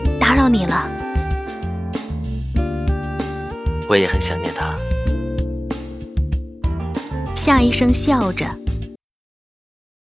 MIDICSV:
0, 0, Header, 1, 7, 480
1, 0, Start_track
1, 0, Key_signature, -2, "minor"
1, 0, Tempo, 626305
1, 41, Time_signature, 4, 2, 24, 8
1, 6865, End_track
2, 0, Start_track
2, 0, Title_t, "Alto saxophone"
2, 0, Program_c, 0, 65
2, 43, Note_on_c, 0, 69, 90
2, 398, Note_off_c, 0, 69, 0
2, 402, Note_on_c, 0, 67, 95
2, 1692, Note_off_c, 0, 67, 0
2, 1970, Note_on_c, 0, 65, 82
2, 2190, Note_off_c, 0, 65, 0
2, 2215, Note_on_c, 0, 67, 81
2, 2694, Note_on_c, 0, 70, 95
2, 2706, Note_off_c, 0, 67, 0
2, 3658, Note_on_c, 0, 72, 92
2, 3669, Note_off_c, 0, 70, 0
2, 4131, Note_off_c, 0, 72, 0
2, 6865, End_track
3, 0, Start_track
3, 0, Title_t, "Reed electric piano"
3, 0, Program_c, 1, 4
3, 0, Control_c, 1, 64, 127
3, 26, Note_on_c, 1, 60, 66
3, 33, Note_on_c, 1, 62, 54
3, 43, Note_on_c, 1, 65, 55
3, 51, Control_c, 1, 64, 0
3, 52, Note_on_c, 1, 69, 55
3, 59, Note_on_c, 1, 74, 70
3, 169, Control_c, 1, 64, 127
3, 1924, Note_off_c, 1, 60, 0
3, 1928, Note_off_c, 1, 62, 0
3, 1933, Note_off_c, 1, 65, 0
3, 1937, Note_off_c, 1, 69, 0
3, 1941, Note_off_c, 1, 74, 0
3, 1951, Note_on_c, 1, 58, 66
3, 1958, Note_on_c, 1, 62, 60
3, 1968, Note_on_c, 1, 65, 57
3, 1971, Control_c, 1, 64, 0
3, 1974, Note_on_c, 1, 67, 59
3, 1984, Note_on_c, 1, 74, 73
3, 2126, Control_c, 1, 64, 127
3, 3847, Note_off_c, 1, 58, 0
3, 3851, Note_off_c, 1, 62, 0
3, 3855, Note_off_c, 1, 65, 0
3, 3858, Note_off_c, 1, 67, 0
3, 3863, Note_off_c, 1, 74, 0
3, 3874, Note_on_c, 1, 58, 63
3, 3880, Note_on_c, 1, 62, 57
3, 3890, Note_on_c, 1, 63, 48
3, 3893, Control_c, 1, 64, 0
3, 3898, Note_on_c, 1, 69, 55
3, 3907, Note_on_c, 1, 72, 65
3, 3937, Note_off_c, 1, 63, 0
3, 3938, Note_on_c, 1, 64, 54
3, 4044, Control_c, 1, 64, 127
3, 5768, Note_off_c, 1, 58, 0
3, 5771, Note_off_c, 1, 62, 0
3, 5780, Note_off_c, 1, 69, 0
3, 5784, Note_off_c, 1, 72, 0
3, 5794, Note_on_c, 1, 58, 73
3, 5800, Note_off_c, 1, 64, 0
3, 5800, Note_on_c, 1, 62, 69
3, 5810, Note_on_c, 1, 65, 70
3, 5813, Control_c, 1, 64, 0
3, 5818, Note_on_c, 1, 67, 66
3, 5824, Note_on_c, 1, 74, 78
3, 5939, Control_c, 1, 64, 127
3, 6865, Note_off_c, 1, 58, 0
3, 6865, Note_off_c, 1, 62, 0
3, 6865, Note_off_c, 1, 65, 0
3, 6865, Note_off_c, 1, 67, 0
3, 6865, Note_off_c, 1, 74, 0
3, 6865, End_track
4, 0, Start_track
4, 0, Title_t, "Clean electric guitar"
4, 0, Program_c, 2, 27
4, 643, Note_on_c, 2, 65, 62
4, 649, Note_on_c, 2, 57, 50
4, 757, Note_off_c, 2, 65, 0
4, 760, Note_off_c, 2, 57, 0
4, 767, Note_on_c, 2, 69, 65
4, 770, Note_on_c, 2, 60, 57
4, 878, Note_off_c, 2, 69, 0
4, 881, Note_off_c, 2, 60, 0
4, 881, Note_on_c, 2, 67, 67
4, 1110, Note_off_c, 2, 67, 0
4, 1123, Note_on_c, 2, 65, 67
4, 1129, Note_on_c, 2, 57, 53
4, 1812, Note_off_c, 2, 65, 0
4, 1816, Note_off_c, 2, 57, 0
4, 5087, Note_on_c, 2, 64, 58
4, 5093, Note_on_c, 2, 55, 50
4, 5199, Note_off_c, 2, 64, 0
4, 5202, Note_off_c, 2, 55, 0
4, 5209, Note_on_c, 2, 67, 66
4, 5213, Note_on_c, 2, 58, 55
4, 5321, Note_off_c, 2, 67, 0
4, 5322, Note_off_c, 2, 58, 0
4, 5325, Note_on_c, 2, 70, 76
4, 5332, Note_on_c, 2, 62, 58
4, 5438, Note_off_c, 2, 70, 0
4, 5442, Note_off_c, 2, 62, 0
4, 5449, Note_on_c, 2, 69, 62
4, 5453, Note_on_c, 2, 60, 59
4, 5560, Note_off_c, 2, 69, 0
4, 5562, Note_off_c, 2, 60, 0
4, 5569, Note_on_c, 2, 67, 58
4, 5574, Note_on_c, 2, 58, 51
4, 5680, Note_off_c, 2, 67, 0
4, 5683, Note_off_c, 2, 58, 0
4, 5688, Note_on_c, 2, 64, 56
4, 5693, Note_on_c, 2, 55, 46
4, 5914, Note_off_c, 2, 64, 0
4, 5916, Note_off_c, 2, 55, 0
4, 6865, End_track
5, 0, Start_track
5, 0, Title_t, "Fingered electric bass"
5, 0, Program_c, 3, 33
5, 43, Note_on_c, 3, 38, 91
5, 732, Note_off_c, 3, 38, 0
5, 888, Note_on_c, 3, 39, 72
5, 992, Note_off_c, 3, 39, 0
5, 1248, Note_on_c, 3, 41, 77
5, 1458, Note_off_c, 3, 41, 0
5, 1609, Note_on_c, 3, 39, 80
5, 1712, Note_off_c, 3, 39, 0
5, 1729, Note_on_c, 3, 36, 78
5, 1939, Note_off_c, 3, 36, 0
5, 1967, Note_on_c, 3, 38, 94
5, 2655, Note_off_c, 3, 38, 0
5, 2809, Note_on_c, 3, 39, 82
5, 2913, Note_off_c, 3, 39, 0
5, 3171, Note_on_c, 3, 41, 71
5, 3380, Note_off_c, 3, 41, 0
5, 3529, Note_on_c, 3, 39, 84
5, 3633, Note_off_c, 3, 39, 0
5, 3651, Note_on_c, 3, 34, 87
5, 3888, Note_off_c, 3, 34, 0
5, 3888, Note_on_c, 3, 36, 94
5, 4575, Note_off_c, 3, 36, 0
5, 4733, Note_on_c, 3, 38, 76
5, 4835, Note_off_c, 3, 38, 0
5, 5091, Note_on_c, 3, 40, 75
5, 5300, Note_off_c, 3, 40, 0
5, 5451, Note_on_c, 3, 38, 79
5, 5553, Note_off_c, 3, 38, 0
5, 5572, Note_on_c, 3, 29, 78
5, 5780, Note_off_c, 3, 29, 0
5, 5809, Note_on_c, 3, 31, 93
5, 6495, Note_off_c, 3, 31, 0
5, 6649, Note_on_c, 3, 33, 70
5, 6752, Note_off_c, 3, 33, 0
5, 6865, End_track
6, 0, Start_track
6, 0, Title_t, "Muted fingered electric bass strokes"
6, 768, Note_on_c, 9, 29, 44
6, 845, Note_off_c, 9, 29, 0
6, 2690, Note_on_c, 9, 29, 43
6, 2767, Note_off_c, 9, 29, 0
6, 4613, Note_on_c, 9, 29, 46
6, 4689, Note_off_c, 9, 29, 0
6, 6528, Note_on_c, 9, 29, 44
6, 6604, Note_off_c, 9, 29, 0
6, 6865, End_track
7, 0, Start_track
7, 0, Title_t, "Drums"
7, 37, Note_on_c, 9, 42, 73
7, 40, Note_on_c, 9, 36, 102
7, 114, Note_off_c, 9, 42, 0
7, 117, Note_off_c, 9, 36, 0
7, 282, Note_on_c, 9, 36, 92
7, 283, Note_on_c, 9, 42, 59
7, 358, Note_off_c, 9, 36, 0
7, 359, Note_off_c, 9, 42, 0
7, 526, Note_on_c, 9, 42, 86
7, 529, Note_on_c, 9, 38, 115
7, 602, Note_off_c, 9, 42, 0
7, 606, Note_off_c, 9, 38, 0
7, 756, Note_on_c, 9, 42, 53
7, 832, Note_off_c, 9, 42, 0
7, 885, Note_on_c, 9, 36, 75
7, 890, Note_on_c, 9, 38, 29
7, 962, Note_off_c, 9, 36, 0
7, 967, Note_off_c, 9, 38, 0
7, 1000, Note_on_c, 9, 42, 73
7, 1004, Note_on_c, 9, 36, 80
7, 1076, Note_off_c, 9, 42, 0
7, 1080, Note_off_c, 9, 36, 0
7, 1129, Note_on_c, 9, 38, 34
7, 1205, Note_off_c, 9, 38, 0
7, 1245, Note_on_c, 9, 42, 70
7, 1321, Note_off_c, 9, 42, 0
7, 1481, Note_on_c, 9, 42, 88
7, 1495, Note_on_c, 9, 38, 95
7, 1557, Note_off_c, 9, 42, 0
7, 1572, Note_off_c, 9, 38, 0
7, 1716, Note_on_c, 9, 46, 60
7, 1793, Note_off_c, 9, 46, 0
7, 1964, Note_on_c, 9, 36, 97
7, 1964, Note_on_c, 9, 42, 75
7, 2040, Note_off_c, 9, 36, 0
7, 2040, Note_off_c, 9, 42, 0
7, 2204, Note_on_c, 9, 36, 90
7, 2207, Note_on_c, 9, 42, 61
7, 2281, Note_off_c, 9, 36, 0
7, 2284, Note_off_c, 9, 42, 0
7, 2324, Note_on_c, 9, 42, 49
7, 2401, Note_off_c, 9, 42, 0
7, 2447, Note_on_c, 9, 42, 89
7, 2450, Note_on_c, 9, 38, 121
7, 2523, Note_off_c, 9, 42, 0
7, 2527, Note_off_c, 9, 38, 0
7, 2679, Note_on_c, 9, 42, 58
7, 2756, Note_off_c, 9, 42, 0
7, 2808, Note_on_c, 9, 36, 74
7, 2884, Note_off_c, 9, 36, 0
7, 2926, Note_on_c, 9, 42, 75
7, 3003, Note_off_c, 9, 42, 0
7, 3167, Note_on_c, 9, 42, 69
7, 3168, Note_on_c, 9, 36, 84
7, 3244, Note_off_c, 9, 42, 0
7, 3245, Note_off_c, 9, 36, 0
7, 3404, Note_on_c, 9, 42, 90
7, 3418, Note_on_c, 9, 38, 96
7, 3481, Note_off_c, 9, 42, 0
7, 3495, Note_off_c, 9, 38, 0
7, 3642, Note_on_c, 9, 46, 65
7, 3719, Note_off_c, 9, 46, 0
7, 3764, Note_on_c, 9, 36, 81
7, 3841, Note_off_c, 9, 36, 0
7, 3886, Note_on_c, 9, 36, 106
7, 3886, Note_on_c, 9, 42, 77
7, 3963, Note_off_c, 9, 36, 0
7, 3963, Note_off_c, 9, 42, 0
7, 4127, Note_on_c, 9, 36, 85
7, 4127, Note_on_c, 9, 42, 61
7, 4203, Note_off_c, 9, 36, 0
7, 4204, Note_off_c, 9, 42, 0
7, 4371, Note_on_c, 9, 42, 87
7, 4375, Note_on_c, 9, 38, 110
7, 4448, Note_off_c, 9, 42, 0
7, 4451, Note_off_c, 9, 38, 0
7, 4603, Note_on_c, 9, 42, 57
7, 4679, Note_off_c, 9, 42, 0
7, 4729, Note_on_c, 9, 36, 77
7, 4806, Note_off_c, 9, 36, 0
7, 4843, Note_on_c, 9, 42, 72
7, 4848, Note_on_c, 9, 36, 84
7, 4920, Note_off_c, 9, 42, 0
7, 4925, Note_off_c, 9, 36, 0
7, 5088, Note_on_c, 9, 42, 65
7, 5089, Note_on_c, 9, 36, 83
7, 5165, Note_off_c, 9, 42, 0
7, 5166, Note_off_c, 9, 36, 0
7, 5324, Note_on_c, 9, 42, 86
7, 5338, Note_on_c, 9, 38, 94
7, 5400, Note_off_c, 9, 42, 0
7, 5414, Note_off_c, 9, 38, 0
7, 5562, Note_on_c, 9, 46, 70
7, 5638, Note_off_c, 9, 46, 0
7, 5805, Note_on_c, 9, 42, 77
7, 5807, Note_on_c, 9, 36, 91
7, 5882, Note_off_c, 9, 42, 0
7, 5883, Note_off_c, 9, 36, 0
7, 6047, Note_on_c, 9, 36, 83
7, 6049, Note_on_c, 9, 42, 61
7, 6123, Note_off_c, 9, 36, 0
7, 6125, Note_off_c, 9, 42, 0
7, 6290, Note_on_c, 9, 42, 90
7, 6294, Note_on_c, 9, 38, 123
7, 6367, Note_off_c, 9, 42, 0
7, 6371, Note_off_c, 9, 38, 0
7, 6517, Note_on_c, 9, 42, 56
7, 6594, Note_off_c, 9, 42, 0
7, 6646, Note_on_c, 9, 36, 71
7, 6647, Note_on_c, 9, 38, 32
7, 6722, Note_off_c, 9, 36, 0
7, 6724, Note_off_c, 9, 38, 0
7, 6760, Note_on_c, 9, 42, 76
7, 6836, Note_off_c, 9, 42, 0
7, 6865, End_track
0, 0, End_of_file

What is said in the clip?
打扰你了。”我也很想念他。夏医生笑着